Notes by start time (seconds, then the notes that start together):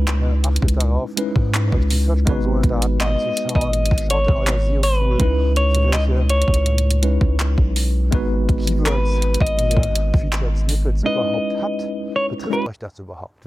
Already playing: C#2 G#3 C#4 D#4 E4 B4
0.07 clap, closed hi-hat
0.44 closed hi-hat, open hi-hat
0.56 closed hi-hat
0.62 C#2, kick
0.68 closed hi-hat
0.80 closed hi-hat
1.17 G#3 C#4 D#4 E4 B4, closed hi-hat
1.36 G#2, kick
1.54 clap, closed hi-hat
1.72 C#2, kick
1.90 open hi-hat
2.25 G#1 G#3 B3 D#4 F#4 B4, kick, closed hi-hat
2.63 G#1, kick, closed hi-hat
2.82 closed hi-hat
3.00 D#5, clap, closed hi-hat
3.37 closed hi-hat
3.49 closed hi-hat
3.55 G#1 D#5, kick
3.61 closed hi-hat
3.73 closed hi-hat
3.86 closed hi-hat
3.91 G#1, kick
3.98 closed hi-hat
4.10 C#5, closed hi-hat
4.28 G#1, kick
4.47 clap, closed hi-hat
4.83 B4, open hi-hat
5.18 C#2 G#3 C#4 D#4 E4 B4, kick, closed hi-hat
5.56 C#5, closed hi-hat
5.75 closed hi-hat
5.93 D#5, clap, closed hi-hat
6.29 C#5, closed hi-hat
6.42 closed hi-hat
6.48 C#2, kick
6.54 closed hi-hat
6.66 closed hi-hat
6.78 closed hi-hat
6.91 closed hi-hat
7.02 G#3 C#4 D#4 E4 B4, closed hi-hat
7.21 C#2, kick
7.39 clap, closed hi-hat
7.58 B1, kick
7.76 open hi-hat
8.11 G#1 G#3 B3 D#4 F#4 B4, kick, closed hi-hat
8.49 G#1, kick, closed hi-hat
8.67 closed hi-hat
8.86 B4, clap, closed hi-hat
9.22 closed hi-hat
9.34 closed hi-hat
9.41 G#1 D#5, kick
9.47 closed hi-hat
9.59 closed hi-hat
9.71 closed hi-hat
9.77 G#1, kick
9.83 closed hi-hat
9.96 closed hi-hat
10.14 G#1, kick
10.32 clap, closed hi-hat
10.69 open hi-hat
11.03 G#3 C#4 D#4 E4 B4 D#5
12.16 C#5
12.50 G#3 C#4 E4 F#4 B4